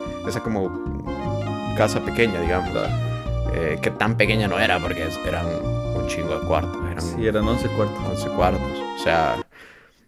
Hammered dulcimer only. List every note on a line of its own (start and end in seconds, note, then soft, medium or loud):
0.24 0.30 D4 medium
0.24 0.30 F4 medium
0.34 0.45 A#3 medium
0.34 0.45 D4 medium
0.34 0.45 F4 medium
0.64 0.70 D4 medium
0.64 0.70 F4 medium
0.74 0.85 A#3 medium
0.74 0.85 D4 medium
0.74 0.86 F4 medium
1.06 1.11 C#4 medium
1.06 1.11 F4 medium
1.15 1.45 G#3 medium
1.15 1.26 C#4 medium
1.15 1.26 F4 medium
1.45 1.93 G#3 medium
1.45 1.56 C#4 medium
1.45 1.56 F4 medium
1.85 1.91 C#4 medium
1.85 1.91 F4 medium
1.94 2.33 G#3 medium
1.94 2.06 C#4 medium
1.94 2.06 F4 medium
2.26 2.31 C#4 medium
2.26 2.31 F4 medium
2.34 2.51 G#3 medium
2.34 2.45 C#4 medium
2.34 2.45 F4 medium
2.65 2.70 D#4 medium
2.65 2.71 G4 medium
2.74 2.85 A#3 medium
2.74 2.85 D#4 medium
2.74 2.86 G4 medium
3.04 3.15 A#3 medium
3.04 3.15 D#4 medium
3.04 3.15 G4 medium
3.45 3.50 D#4 medium
3.45 3.51 G4 medium
3.56 3.66 A#3 medium
3.56 3.66 D#4 medium
3.56 3.66 G4 medium
3.85 3.90 D#4 medium
3.85 3.91 G4 medium
3.95 4.05 A#3 medium
3.95 4.06 D#4 medium
3.95 4.06 G4 medium
4.23 4.29 D4 medium
4.23 4.30 F4 medium
4.34 4.45 A#3 medium
4.34 4.44 D4 medium
4.34 4.45 F4 medium
4.63 4.74 A#3 medium
4.63 4.74 D4 medium
4.63 4.74 F4 medium
5.05 5.10 D4 medium
5.05 5.10 F4 medium
5.15 5.25 A#3 medium
5.15 5.25 D4 soft
5.15 5.25 F4 medium
5.44 5.49 D4 medium
5.44 5.50 G4 medium
5.55 5.65 A#3 medium
5.55 5.65 D4 soft
5.55 5.65 F4 medium
5.84 5.89 D4 medium
5.84 5.89 F4 medium
5.94 6.04 A#3 medium
5.94 6.04 D4 medium
5.94 6.04 F4 medium
6.23 6.33 A#3 medium
6.23 6.34 D4 medium
6.23 6.33 F4 medium
6.62 6.67 D4 medium
6.62 6.68 F4 medium
6.73 6.83 A#3 medium
6.73 6.83 D4 medium
6.73 6.83 F4 medium
7.01 7.07 D4 medium
7.01 7.07 F4 medium
7.13 7.22 A#3 medium
7.13 7.22 D4 medium
7.13 7.22 G4 medium
7.41 7.46 C#4 medium
7.41 7.47 F4 medium
7.52 7.81 G#3 medium
7.52 7.62 C#4 medium
7.52 7.62 F4 medium
7.82 8.31 G#3 medium
7.82 7.91 C#4 medium
7.82 7.91 F4 medium
8.20 8.25 C#4 medium
8.20 8.26 F4 medium
8.32 8.69 G#3 medium
8.32 8.41 C#4 medium
8.32 8.41 F4 medium
8.60 8.64 C#4 medium
8.60 8.65 F4 medium
8.70 8.85 G#3 medium
8.70 8.79 C#4 soft
8.70 8.79 F4 medium
8.99 9.04 D4 medium
8.99 9.04 F4 medium
9.08 9.18 A#3 medium
9.08 9.18 D4 soft
9.08 9.18 F4 medium
9.36 9.42 A#3 medium
9.36 9.42 D4 medium
9.36 9.42 F4 medium